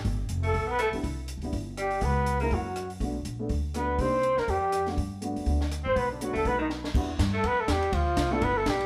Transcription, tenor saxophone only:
X:1
M:4/4
L:1/8
Q:"Swing" 1/4=244
K:G
V:1 name="Tenor saxophone"
z3 A,2 B, A, z | z6 G,2 | B,3 _B, F,3 z | z6 B,2 |
C3 _B, G,3 z | z6 z C | B, D, F, A, B, ^D, z2 | [K:Em] z3 A, B, A, G,2 |
=F,3 A, B, A, G,2 |]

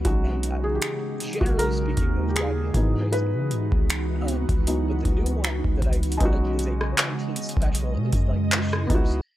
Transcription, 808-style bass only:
X:1
M:4/4
L:1/16
Q:"Swing 16ths" 1/4=78
K:B
V:1 name="808-style bass" clef=bass
B,,,4 z3 B,,,3 D,,4 G,,2- | G,, C, G,, C,,4 C,,3 C,,3 C,,3 | B,,,4 z3 B,,,2 B,, F,,4 C,,2 |]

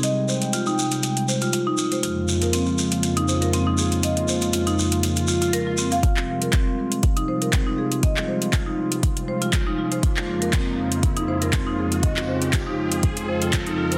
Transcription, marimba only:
X:1
M:4/4
L:1/16
Q:"Swing 16ths" 1/4=120
K:Fm
V:1 name="Marimba"
e z c z F E z4 c F F E F c | F z2 B C z4 E c B C E A z | e z c z F E z4 F F B F C f | F z2 B C z4 E c B C E A z |
e z c z F E z4 c F F E F c | F z2 B C z4 E c B C E A z | e z c z F E z4 c F F E F c |]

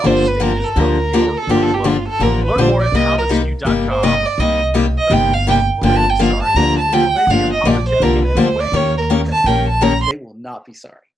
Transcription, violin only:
X:1
M:4/4
L:1/8
Q:"Swing" 1/4=166
K:Gm
V:1 name="Violin"
c =B _B A B3 A | (3G A G F A B =B c d | e B z3 c e d | e z2 e g f g z |
(3g a g f a b a g ^f | f e d c B =B c d | _d B z a g a b c' |]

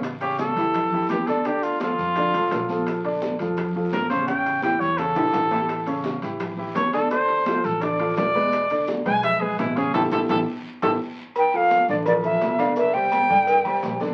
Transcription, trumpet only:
X:1
M:4/4
L:1/8
Q:1/4=170
K:Aphr
V:1 name="Trumpet"
z G A4 G A | G F F6 | z6 B c | g2 g ^c A4- |
A2 z4 ^c A | c3 A d2 d2- | d2 z ^g e ^G E G | A A A z2 A z2 |
[K:Dm] z8 | z8 |]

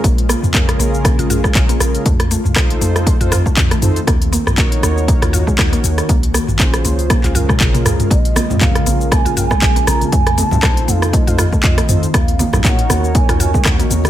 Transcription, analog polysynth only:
X:1
M:4/4
L:1/16
Q:"Swing 16ths" 1/4=119
K:Bbm
V:1 name="Analog polysynth"
z4 [DFAB]6- [DFAB] [DFAB]4- [DFAB] | z4 [EF=Ac]4- [EFAc] [EFAc] z4 [EFAc] z | z4 [EGBd]6- [EGBd] [EGBd]4- [EGBd] | z4 [DFAc]4- [DFAc] [DFAc] [DFAB]6 |
z4 [DFAB]6- [DFAB] [DFAB]4- [DFAB] | z4 [EF=Ac]4- [EFAc] [EFAc] z4 [EFAc] z | z4 [EGBd]6- [EGBd] [EGBd]4- [EGBd] |]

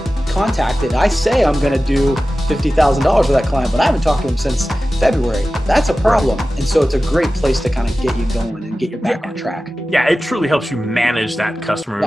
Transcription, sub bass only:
X:1
M:4/4
L:1/16
Q:1/4=142
K:Em
V:1 name="Sub bass" clef=bass
z E,,, E,,, z2 E,,, E,,, z2 E,,, E,,, z2 E,,, E,,, z | z E,,, E,,, z2 E,,, E,,, z2 E,,, E,,, z2 E,,, E,,, z | z E,,, E,,, z2 E,,, E,,, z2 E,,, E,,, z2 E,,, E,,, z | z E,,, E,,, z2 E,,, E,,, z2 E,,, E,,, z2 E,,, E,,, z |
z E,,, E,,, z2 E,,, E,,, z2 E,,, E,,, z2 E,,, E,,, z | z16 | z16 |]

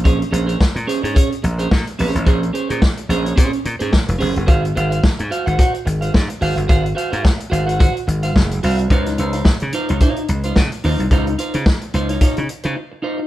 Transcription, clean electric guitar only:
X:1
M:4/4
L:1/16
Q:"Swing 16ths" 1/4=108
K:Bbm
V:1 name="Clean electric guitar"
[DAc] z [DAc] [DAc] z2 [DAc] [DAd] [DAd] z2 [DAc] z2 [DAc] z | [DAc] z [DAc] [DAc] z2 [DAc] [DAd] [DAd] z2 [DAc] z2 [DAc] z | [Gcf] z [Gcf] [Gcf] z2 [Gcf] [Gcg] [Gcg] z2 [Gcf] z2 [Gcf] z | [Gcf] z [Gcf] [Gcf] z2 [Gcf] [Gcg] [Gcg] z2 [Gcf] z2 [Gcf] z |
[EFc] z [EFc] [EFc] z2 [EFc] [EFd] [EFd] z2 [EFc] z2 [EFc] z | [EFc] z [EFc] [EFc] z2 [EFc] [EFd] [EFd] z2 [EFc] z2 [EFc] z |]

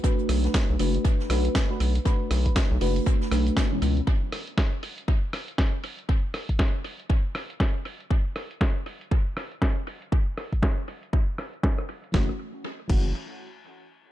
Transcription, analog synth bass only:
X:1
M:4/4
L:1/16
Q:"Swing 16ths" 1/4=119
K:F#m
V:1 name="Analog synth bass" clef=bass
z2 B,,, z2 B,,, F,,, z3 B,,, z3 B,,, z | z2 B,,, z2 B,,, F,,, z3 B,,, z3 C,, z | z16 | z16 |
z16 | z16 | F,,, z4 z F,,,2 z8 |]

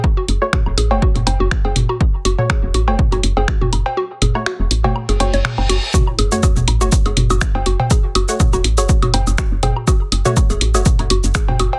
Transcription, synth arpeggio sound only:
X:1
M:4/4
L:1/16
Q:"Swing 16ths" 1/4=122
K:F#m
V:1 name="Synth arpeggio sound"
z F z2 F z G z F z2 F z G z F | z2 F z G z F z2 F z G z F z2 | F z G z F z2 F z G z c z2 F z | F z G z F z2 F z G z F z2 F z |
G z F z2 F z G z F z2 F z G z | F z2 F z G z F z2 F z G z F z |]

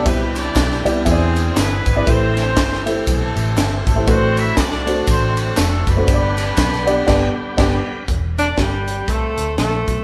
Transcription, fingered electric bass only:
X:1
M:4/4
L:1/8
Q:"Swing" 1/4=120
K:Ephr
V:1 name="Fingered electric bass" clef=bass
C,,2 B,,, C,, E,,2 G,,, ^G,,, | A,,,2 G,,,2 B,,, A,,, G,,, _A,,, | A,,,2 C,,2 A,,,2 F,,, ^F,,, | G,,,2 B,,,2 G,,, z G,,, z |
E,,,2 G,,,2 C,, D,, _B,,, =B,,, |]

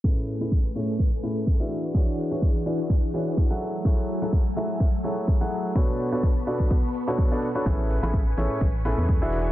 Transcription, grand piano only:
X:1
M:4/4
L:1/16
Q:"Swing 16ths" 1/4=126
K:A
V:1 name="Grand piano"
[A,,CEGAB]3 [A,,CEGAB] z2 [A,,CEGAc]2 z2 [A,,CEGAB]3 [E,DEFGe]3 | [E,DEFGc]3 [E,DEFGc] z2 [E,DEFGd]2 z2 [E,DEFGc]3 [F,EFGAf]3 | [F,EFGAc]3 [F,EFGAc] z2 [F,EFGAe]2 z2 [F,EFGAc]3 [F,EFGAf]3 | [B,,DFABc]3 [B,,DFABc] z2 [B,,DFABd]2 z3 [B,,DFABc]2 [B,,DFABd] z [DFABc] |
[A,,CEGAB]3 [A,,CEGAB] z2 [A,,CEGAc]2 z2 [A,,CEGAB]3 [E,DEFGe]3 |]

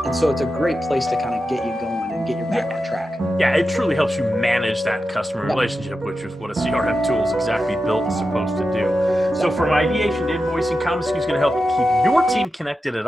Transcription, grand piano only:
X:1
M:3/4
L:1/16
Q:1/4=59
K:Bm
V:1 name="Grand piano"
E,,2 c2 d2 c2 E,2 c2 | F,,2 ^A2 B2 A2 C,2 A2 | B,,, D F B F D F,, D F B F D | D,, B, F B F B F B F B F B, |]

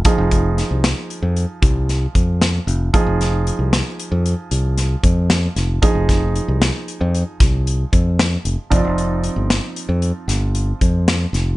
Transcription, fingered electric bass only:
X:1
M:11/8
L:1/16
Q:1/4=114
K:Fdor
V:1 name="Fingered electric bass" clef=bass
z F,,,4 C,,2 z2 F,,2 z C,,4 F,,4 F,,,2 | z F,,,4 C,,2 z2 F,,2 z C,,4 F,,4 F,,,2 | z F,,,4 C,,2 z2 F,,2 z C,,4 F,,4 F,,, z | F,,, F,,,4 G,,,2 z2 F,,2 z G,,,4 F,,4 F,,,2 |]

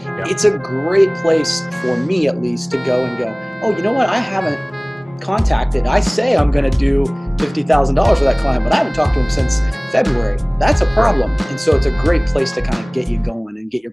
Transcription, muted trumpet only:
X:1
M:4/4
L:1/16
Q:"Swing 16ths" 1/4=90
K:Fm
V:1 name="Muted trumpet"
A3 c6- c d2 z4 | B3 c6- c d2 A2 z2 | z16 | B3 c6- c d2 A2 z2 |
A3 c6- c d2 z4 |]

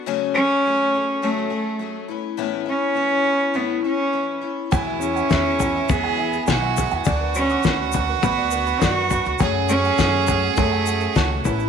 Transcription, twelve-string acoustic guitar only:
X:1
M:4/4
L:1/8
Q:1/4=103
K:F#m
V:1 name="Twelve-string acoustic guitar"
[F,,C,F,A,CG] [F,A,G] [F,A,CG] [F,A,CG] [F,,C,F,A,CG] [F,A,CG] [F,A,CG] [B,CE] | [A,,E,B,CE] [B,CE] [E,B,CE] [B,CE] [A,,E,B,CE] [B,CE] [E,B,CE] [B,CE] | [E,,B,,F,G,B,E] [F,G,B,E] [F,G,B,E] [F,G,B,E] [E,,B,,F,G,B,E] [F,G,B,E] [F,G,B,E] [F,G,B,E] | [D,B,DF] [B,DF] [D,B,DF] [B,DF] [D,B,DF] [B,DF] [D,B,DF] [B,DF] |
[F,,C,F,A,CG] [F,A,CG] [F,A,CG] [F,A,G] [F,,C,F,A,CG] [F,A,CG] [F,A,CG] [B,CE] |]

